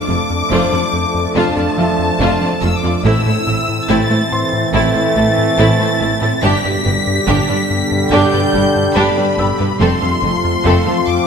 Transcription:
Already playing: F3 A3 D4 A4 D6
0.08 F1 F2 A3 F4 A4
0.30 F2
0.51 F1 F2 A3 D4 F4 C5
0.72 F2 F3 A3 F4 A4 D5
0.93 F2
1.14 F2
1.35 F1 F2 A3 D4 F4 A5
1.56 F2 A3 F4 A4 D5
1.78 F1 F2 F3 A3 F4 A4 E5
1.99 F2
2.20 F1 F2 A3 D4 F4
2.41 F2 F3 A3 F4 A4 D5
2.62 F1 F2 A3 F4 A4 E6
2.77 D6
2.83 F2 A3 F4 A4 D5
3.04 A1 A2 E3 A3 C4 E4 A4 E6
3.26 A2 A3 E4 A4 C5
3.47 A1 A2 A3 E4 A4
3.69 A2
3.89 A1 A2 A3 C4 E4 A6
4.10 A2 A3 E4 A4 C5
4.32 A2 C5 C6
4.53 A2
4.73 A1 A2 A3 C4 E4 A6
4.94 A2 A3 E4 A4 C5
5.16 A1 A2 A3 E4 A4
5.38 A2
5.58 A1 A2 A3 C4 E4
5.79 A2 A3 E4 A4 C5
6.00 A1 A2 A3 E4 A4
6.21 A2 A3 E4 A4 C5
6.42 G1 G2 B2 D3 G3 D4 G4 B6
6.63 G2 D4 G4 B4 D5
6.85 G1 G2 D4 G4 B4
7.07 G2
7.26 G1 G2 D4 G4
7.47 G2 G3 D4 G4 B4 D5
7.70 G2
7.92 G2
8.11 G1 G2 D4 G4 G6
8.32 G2 D4 G4 B4 D5
8.54 G1 G2 G3 D4 G4 B4
8.76 G2
8.95 G1 G2 D4 G4 B5
9.16 G2 G3 D4 G4 B4 D5
9.37 G1 G2 D4 G4 B4 E6
9.58 G2 D4 G4 B4 D5
9.80 F1 F2 F3 A3 C4 F4 A4 C6
10.01 F2 A3 A4 F5
10.22 F1 F2 A3 F4 A4 C5
10.44 F2
10.64 F1 F2 A3 C4 A4
10.86 F2 F3 A3 A4 F5
11.07 F2 D6

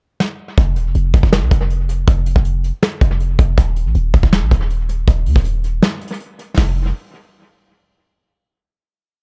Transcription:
0.20 snare
0.58 F1, kick, closed hi-hat
0.76 D#1, closed hi-hat
0.86 F1
0.95 F1, closed hi-hat
1.14 F1, kick, closed hi-hat
1.23 F1, kick
1.32 snare, closed hi-hat
1.42 C2
1.51 F1, kick, closed hi-hat
1.70 closed hi-hat
1.89 closed hi-hat
2.08 F1, kick, closed hi-hat
2.26 closed hi-hat
2.36 F1, kick
2.45 closed hi-hat
2.64 closed hi-hat
2.82 snare, closed hi-hat
3.01 F1, kick, closed hi-hat
3.20 closed hi-hat
3.39 F1, kick, closed hi-hat
3.58 D#1, kick, closed hi-hat
3.76 closed hi-hat
3.86 A#1
3.95 D#1, closed hi-hat
4.14 D#1, kick, closed hi-hat
4.23 D#1, kick
4.32 snare, closed hi-hat
4.42 A#1
4.51 D#1, kick, closed hi-hat
4.70 closed hi-hat
4.89 closed hi-hat
5.08 D#1, kick, closed hi-hat
5.26 D#2, open hi-hat
5.36 D#1, kick
5.45 closed hi-hat
5.64 closed hi-hat
5.82 snare, closed hi-hat
6.01 closed hi-hat
6.08 closed hi-hat
6.14 closed hi-hat
6.20 closed hi-hat
6.39 closed hi-hat
6.58 F1, kick, snare, open hi-hat

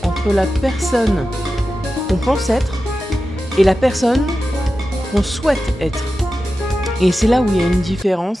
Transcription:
0.04 C#2 F4, kick, closed hi-hat
0.16 cross-stick
0.29 F4 G#4 C#5, closed hi-hat
0.42 D#4 F4 G#4 C#5, closed hi-hat
0.56 kick, closed hi-hat
0.68 cross-stick
0.82 F4, closed hi-hat
0.94 F4 G#4 C#5, closed hi-hat
1.07 G#1 F4, kick, cross-stick, closed hi-hat
1.14 F4
1.21 F4
1.30 F4 G#4 B4, closed hi-hat
1.38 F4
1.45 F4 G#4 C#5, cross-stick, closed hi-hat
1.53 F4
1.58 F4, kick, closed hi-hat
1.67 F4
1.83 C#4 F4 G#4 C#5, closed hi-hat
1.96 D#4, closed hi-hat
2.09 C2, kick, closed hi-hat
2.23 cross-stick
2.35 D#4 G#4 A#4 C5, closed hi-hat
2.48 D#4 G#4 C5, closed hi-hat
2.60 kick, closed hi-hat
2.73 cross-stick
2.86 G#4, closed hi-hat
2.99 D#4 G#4 D#5, closed hi-hat
3.10 D#2 D#4, kick, cross-stick, closed hi-hat
3.37 D#4 G#4 C5, closed hi-hat
3.50 D#4 G#4 C5, cross-stick, closed hi-hat
3.64 kick, closed hi-hat
3.88 D#4 G#4 C5, closed hi-hat
4.03 closed hi-hat
4.15 C2 D#4, kick, closed hi-hat
4.29 cross-stick
4.40 D#4 G#4 C5, closed hi-hat
4.53 C#4 D#4 G#4 C5, closed hi-hat
4.66 kick, closed hi-hat
4.79 cross-stick
4.92 C4, closed hi-hat
5.03 D#4 G#4 C5, closed hi-hat
5.17 D#2, kick, cross-stick, closed hi-hat
5.42 G#1 D#4 G#4 C5, closed hi-hat
5.55 D#4 G#4 C5, cross-stick, closed hi-hat
5.68 A#1, kick, closed hi-hat
5.93 C2 D#4 G#4 D#5, cross-stick, closed hi-hat
6.06 closed hi-hat
6.19 C#2 F4, kick, closed hi-hat, shaker
6.32 cross-stick
6.44 F4 G#4 C#5, closed hi-hat, shaker
6.57 F4 G#4 C#5, closed hi-hat
6.70 G#4, kick, closed hi-hat, shaker
6.83 A#4, cross-stick
6.96 closed hi-hat, shaker
7.08 F4 G#4 C#5, closed hi-hat
7.21 G#1 G#4, kick, cross-stick, closed hi-hat, shaker
7.32 G#4
7.38 G#4
7.46 F4 G#4 C#5, closed hi-hat, shaker
7.53 G#4
7.60 F4 G#4 C#5, cross-stick, closed hi-hat
7.73 kick, closed hi-hat, shaker
7.98 F4, closed hi-hat, shaker

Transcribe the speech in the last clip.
entre la personne qu'on pense être et la personne qu'on souhaite être. Et c'est là où il y a une différence,